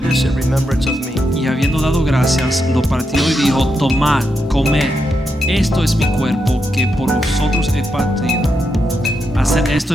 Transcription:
0.00 0.37 C2 medium
0.00 0.82 C3 medium
0.00 0.82 C4 medium
0.00 0.83 D4 medium
0.00 0.83 B4 medium
0.00 0.84 E5 medium
0.11 cabasa soft
0.11 claves medium
0.26 kick medium
0.41 0.54 C2 medium
0.41 cabasa medium
0.57 cabasa medium
0.71 0.84 C2 medium
0.71 kick medium
0.71 high conga medium
0.71 cabasa soft
0.86 0.94 C3 medium
0.86 0.94 C4 medium
0.86 0.94 D4 medium
0.86 0.95 B4 medium
0.86 0.95 E5 medium
0.86 claves medium
1.03 cabasa medium
1.15 1.29 F2 medium
1.15 2.18 F3 medium
1.15 2.19 C4 medium
1.15 2.19 G4 medium
1.15 2.20 A4 medium
1.15 2.20 E5 medium
1.15 kick loud
1.15 cabasa medium
1.32 low conga medium
1.32 cabasa soft
1.48 high conga medium
1.62 2.03 F1 medium
1.62 kick loud
1.62 cabasa medium
1.62 claves medium
1.78 cabasa medium
1.93 cabasa soft
2.08 2.40 C2 medium
2.21 3.09 F3 medium
2.21 3.10 C4 medium
2.21 3.10 G4 medium
2.21 3.11 A4 medium
2.21 3.11 E5 loud
2.21 high conga medium
2.21 cabasa medium
2.38 2.79 F2 medium
2.38 finger snap medium
2.38 cabasa medium
2.38 claves medium
2.54 cabasa soft
2.84 2.96 F2 medium
2.84 kick loud
2.84 cabasa medium
3.00 cabasa medium
3.13 3.26 F2 medium
3.13 3.55 F3 medium
3.13 3.55 C4 medium
3.13 3.56 G4 medium
3.13 3.56 A4 medium
3.13 3.56 E5 medium
3.13 high conga medium
3.13 low conga medium
3.13 cabasa soft
3.13 claves medium
3.45 cabasa medium
3.57 3.72 D2 medium
3.57 4.61 D3 medium
3.57 4.61 D4 medium
3.57 4.62 G4 medium
3.57 4.62 C5 medium
3.57 4.62 E5 medium
3.57 kick loud
3.57 cabasa medium
3.74 low conga medium
3.74 cabasa soft
3.90 kick loud
3.90 high conga medium
3.90 claves medium
4.05 4.46 A1 medium
4.05 cabasa medium
4.21 cabasa soft
4.36 cabasa soft
4.50 4.75 A1 medium
4.64 5.67 D3 medium
4.64 5.68 D4 medium
4.64 5.68 G4 medium
4.64 5.68 C5 medium
4.64 5.69 E5 medium
4.64 high conga medium
4.64 cabasa medium
4.64 claves medium
4.81 5.22 D2 medium
4.81 finger snap medium
4.81 cabasa medium
4.97 cabasa soft
5.11 kick medium
5.26 5.51 D2 medium
5.26 cabasa medium
5.41 cabasa medium
5.41 claves medium
5.56 5.97 A1 medium
5.56 kick medium
5.56 high conga medium
5.56 cabasa soft
5.71 5.79 D3 medium
5.71 5.79 D4 medium
5.71 5.79 G4 medium
5.71 5.80 C5 medium
5.71 5.80 E5 medium
5.87 cabasa medium
6.00 6.14 G1 medium
6.00 7.03 G3 medium
6.00 7.04 D4 medium
6.00 7.04 A4 medium
6.00 7.04 B4 medium
6.00 7.05 F#5 medium
6.00 kick loud
6.00 cabasa medium
6.00 claves medium
6.17 low conga medium
6.17 cabasa soft
6.32 high conga medium
6.47 6.88 G2 medium
6.47 kick medium
6.47 cabasa medium
6.63 cabasa soft
6.77 cabasa soft
6.77 claves medium
6.93 7.24 D2 medium
7.06 7.94 G3 medium
7.06 7.95 D4 medium
7.06 7.95 A4 medium
7.06 7.96 B4 medium
7.06 7.96 F#5 medium
7.06 high conga medium
7.06 cabasa medium
7.23 7.64 G1 medium
7.23 finger snap medium
7.23 cabasa medium
7.38 cabasa soft
7.53 claves medium
7.68 7.81 G1 medium
7.68 kick medium
7.68 cabasa medium
7.84 cabasa soft
7.98 8.11 G1 medium
7.98 8.40 G3 medium
7.98 8.40 D4 medium
7.98 8.41 A4 medium
7.98 8.41 B4 medium
7.98 8.41 F#5 medium
7.98 high conga medium
7.98 low conga medium
7.98 cabasa soft
8.29 cabasa medium
8.29 claves medium
8.42 8.57 C2 medium
8.42 9.46 C3 medium
8.42 9.46 C4 medium
8.42 9.47 D4 medium
8.42 9.47 B4 medium
8.42 9.47 E5 medium
8.42 kick loud
8.42 cabasa soft
8.59 low conga medium
8.59 cabasa soft
8.74 kick medium
8.74 high conga medium
8.90 9.31 G1 medium
8.90 cabasa medium
9.05 cabasa soft
9.05 claves medium
9.21 cabasa soft
9.35 9.67 G1 medium
9.48 9.79 C3 medium
9.48 9.79 C4 medium
9.48 9.79 D4 medium
9.48 9.79 B4 medium
9.48 9.79 E5 medium
9.48 high conga medium
9.48 cabasa medium
9.65 9.79 C2 medium
9.65 finger snap medium
9.65 cabasa medium

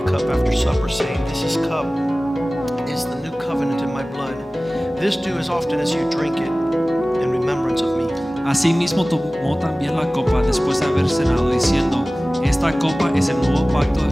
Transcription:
0.00 1.59 C#3 medium
0.00 1.59 G#3 medium
0.00 2.07 B3 medium
0.00 0.33 F#4 medium
0.00 1.00 F#4 loud
0.05 0.15 F#2 loud
0.05 shaker soft
0.18 1.41 E3 medium
0.18 shaker medium
0.33 0.42 B1 medium
0.33 1.96 F#4 medium
0.33 shaker soft
0.45 0.62 A1 medium
0.45 shaker soft
0.60 0.69 C#2 medium
0.60 0.98 F#3 medium
0.60 shaker soft
0.72 0.88 A3 loud
0.72 kick loud
0.72 shaker medium
0.88 2.14 A3 medium
0.88 shaker soft
1.00 1.26 F#3 loud
1.00 snare loud
1.00 shaker soft
1.15 4.04 C#4 loud
1.15 kick medium
1.15 shaker soft
1.27 1.53 F#3 loud
1.27 shaker medium
1.42 1.59 E3 medium
1.42 shaker soft
1.54 1.87 F#3 medium
1.54 1.67 E4 medium
1.81 3.98 C#3 medium
1.81 2.65 C#4 loud
1.96 2.50 F#4 medium
2.08 4.25 G#3 medium
2.35 4.05 E3 medium
2.51 3.05 F#4 medium
2.64 3.18 B3 medium
2.78 3.71 F#3 medium
3.05 4.14 F#4 medium
3.32 5.51 B3 medium
3.45 3.96 C#4 loud
3.72 4.05 F#3 medium
3.99 6.17 C#3 medium
4.14 4.69 F#4 medium
4.26 6.44 G#3 medium
4.54 6.23 E3 medium
4.70 5.24 F#4 medium
4.97 5.89 F#3 medium
5.24 6.33 F#4 medium
5.51 7.69 B3 medium
5.64 5.93 D4 medium
5.91 6.23 F#3 medium
5.91 6.46 E4 medium
6.18 8.35 C#3 medium
6.33 6.87 F#4 medium
6.45 8.62 G#3 medium
6.45 7.03 E4 medium
6.72 8.41 E3 medium
6.88 7.42 F#4 medium
7.01 7.57 F#4 loud
7.15 8.08 F#3 medium
7.42 8.51 F#4 medium
7.55 8.09 E4 loud
7.69 9.87 B3 medium
8.09 8.41 F#3 medium
8.09 9.15 C#4 medium
8.36 10.32 C#3 medium
8.51 9.05 F#4 medium
8.63 10.32 G#3 medium
8.91 10.32 E3 medium
9.06 9.60 F#4 medium
9.33 10.26 F#3 medium
9.60 10.69 F#4 medium
9.88 12.05 B3 medium
10.27 10.38 F#1 loud
10.27 10.59 F#3 medium
10.27 10.56 A4 loud
10.27 kick loud
10.27 shaker medium
10.42 10.51 F#1 medium
10.42 shaker soft
10.54 12.71 C#3 medium
10.54 10.81 F#4 loud
10.69 11.24 F#4 medium
10.69 shaker medium
10.81 12.98 G#3 medium
10.81 11.10 F#4 loud
10.81 snare medium
10.81 shaker medium
10.96 11.05 F#2 medium
10.96 shaker soft
11.09 12.78 E3 medium
11.09 11.38 E4 medium
11.24 11.33 B1 medium
11.24 11.78 F#4 medium
11.24 kick medium
11.24 shaker medium
11.36 11.47 E1 medium
11.36 11.65 F#4 loud
11.36 shaker medium
11.51 12.44 F#3 medium
11.51 shaker soft
11.63 11.75 F#2 medium
11.63 11.90 E4 medium
11.63 kick loud
11.63 snare medium
11.79 12.87 F#4 medium
11.79 shaker medium
11.90 12.03 C#4 loud
11.90 shaker medium
12.06 14.11 B3 medium
12.06 shaker soft
12.18 12.47 B3 medium
12.34 shaker medium
12.45 12.56 F#1 loud
12.45 12.78 F#3 medium
12.45 12.72 C#4 medium
12.45 kick loud
12.45 shaker medium
12.60 12.69 F#1 medium
12.60 shaker soft
12.72 14.11 C#3 medium
12.72 12.98 C#4 medium
12.87 13.42 F#4 medium
12.87 shaker medium
12.99 14.11 G#3 medium
12.99 14.05 C#4 medium
12.99 snare medium
12.99 shaker medium
13.14 13.23 F#2 loud
13.14 shaker soft
13.27 14.11 E3 medium
13.42 13.83 B1 medium
13.42 13.96 F#4 medium
13.42 shaker medium
13.55 shaker medium
13.69 14.11 F#3 medium
13.69 shaker soft
13.81 14.11 C#2 medium
13.81 kick loud
13.81 snare medium
13.96 14.11 F#4 medium
13.96 shaker medium

